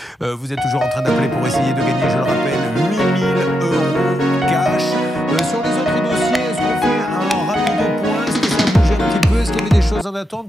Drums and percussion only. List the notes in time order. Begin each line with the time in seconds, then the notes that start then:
5.39 finger snap
6.35 finger snap
7.31 finger snap
7.67 finger snap
8.27 snare
8.35 snare
8.43 snare
8.51 snare
8.59 snare
8.67 snare
8.75 kick
9.23 finger snap, kick
9.59 finger snap
9.71 kick